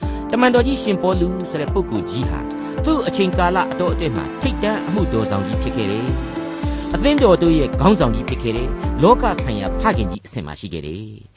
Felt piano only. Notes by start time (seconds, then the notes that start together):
0.03 D4
0.58 C4
0.85 C4
1.12 C4
1.68 F4
1.95 F4
2.23 D4
2.78 C4
3.05 C4
3.33 C4
3.88 E4
4.15 E4
4.43 D4
4.98 C4
5.25 C4
5.53 C4
6.08 E4
6.36 E4
6.63 D4
7.18 C4
7.46 C4
7.73 C4
8.28 F4
8.56 F4
8.83 D4
9.38 C4
9.66 C4
9.93 C4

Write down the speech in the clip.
တမန်တော်ကြီးရှင်ပေါလုဆိုတဲ့ပုဂ္ဂိုလ်ကြီးဟာသူ့အချိန်ကာလအတော်အတွင်းမှာထိတ်တန့်အမှုတော်ဆောင်ကြီးဖြစ်ခဲ့တယ်အသင်းတော်တို့ရဲ့ခေါင်းဆောင်ကြီးဖြစ်ခဲ့တယ်လောကဆိုင်ရာဖခင်ကြီးအဆင့်မှာရှိခဲ့တယ်